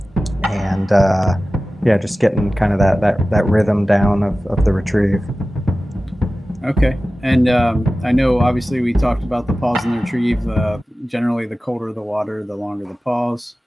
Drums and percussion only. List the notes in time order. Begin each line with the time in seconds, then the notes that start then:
0.05 taiko high
0.16 taiko, taiko low-mid, taiko mid, taiko high
0.32 taiko high
0.44 taiko rim, taiko high
0.60 taiko high
0.71 taiko high
0.88 taiko high
0.99 taiko low-mid, taiko mid, taiko high
1.16 taiko high
1.27 taiko low-mid, taiko mid, taiko high
1.43 taiko high
1.54 taiko low-mid, taiko mid, taiko high
1.72 taiko high
1.82 taiko high
1.99 taiko high
2.10 taiko high
2.28 taiko high
2.37 taiko, taiko low-mid, taiko mid, taiko high
2.55 taiko high
2.65 taiko high
2.81 taiko low-mid, taiko mid, taiko high
2.93 taiko high
3.09 taiko high
3.19 taiko low-mid, taiko mid, taiko high
3.36 taiko low-mid, taiko mid, taiko high
3.46 taiko low-mid, taiko mid, taiko high
3.66 taiko high
3.77 taiko high
3.93 taiko high
4.01 taiko, taiko low-mid, taiko mid, taiko high
4.21 taiko high
4.31 taiko, taiko high
4.47 taiko high
4.57 taiko, taiko low-mid, taiko mid, taiko high
4.74 taiko high
4.86 taiko high
5.03 taiko high
5.12 taiko low-mid, taiko mid, taiko high
5.29 taiko low-mid, taiko mid, taiko high
5.40 taiko low-mid, taiko mid, taiko high
5.56 taiko low-mid, taiko mid, taiko high
5.68 taiko low-mid, taiko mid, taiko high
5.84 taiko high
5.95 taiko, taiko high
6.12 taiko high
6.22 taiko low-mid, taiko mid, taiko high
6.50 taiko high
6.66 taiko high
6.77 taiko, taiko low-mid, taiko mid, taiko high
6.94 taiko high
7.04 taiko high
7.20 taiko high
7.31 taiko low-mid, taiko mid, taiko high
7.48 taiko low-mid, taiko mid, taiko high
7.59 taiko low-mid, taiko mid, taiko high
7.75 taiko low-mid, taiko mid, taiko high
7.86 taiko low-mid, taiko mid, taiko high
8.03 taiko high
8.13 taiko, taiko high
8.30 taiko high
8.40 taiko low-mid, taiko mid, taiko high
8.57 taiko high
8.68 taiko high
8.84 taiko high
8.95 taiko, taiko high
9.11 taiko high
9.23 taiko high
9.40 taiko high
9.48 taiko low-mid, taiko mid, taiko high
9.66 taiko high
9.76 taiko rim, taiko high
9.92 taiko high
10.03 taiko high
10.19 taiko high
10.30 taiko, taiko high
10.46 taiko high
10.56 taiko low-mid, taiko mid, taiko high
10.74 taiko high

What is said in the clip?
and uh, yeah just getting kind of that that that rhythm down of, of the retrieve. Okay and um, I know obviously we talked about the pause and the retrieve. Uh, generally, the colder the water, the longer the pause.